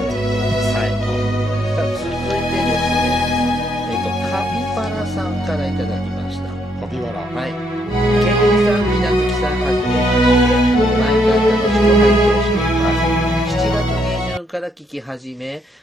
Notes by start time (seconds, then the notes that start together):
Already playing: C#4 F#4 A#4 C#5
0.10 G#1 G#2 B3 F#4 B4 E5
1.01 B3 F#4 B4 D#5
1.48 C#5
1.96 E1 E2 B3 E4 B4 D#5 G#5
2.93 D#4
3.90 F#1 F#2 A#3 C#4 F#4 C#5 G#5
4.90 A#3 C#4 D#4 F#5
5.91 C#4
6.89 E3 E4 F#4
7.88 B1 G#3 G#4 F#5 B5
8.13 D#5 D#6
8.36 F#5 B5
8.58 D#5 D#6
8.81 B1 F#3 F#4 F#5 B5
9.07 D#5 D#6
9.33 F#5 B5
9.60 D#5 D#6
9.82 B1 B3 B4 D#5 F#5 A5
10.07 D#5 B5
10.30 F#5 G#5 A5
10.53 D#5 B5
10.73 B1 A3 A4 F#5 A5
10.98 D#5 B5
11.20 E5 F#5 A5
11.44 D#5 B5
11.65 B1 G#3 G#4 B4 G#5
11.88 E5 B5
12.12 B4 G#5
12.34 E5 B5
12.56 B1 E3 E4 B4 G#5
12.81 E5 B5
13.03 B4 G#5
13.26 E5 B5
13.47 B1 C#5 F#5 A#5
13.70 F#5 C#6
13.91 C#5 E5 A#5
14.15 F#5 C#6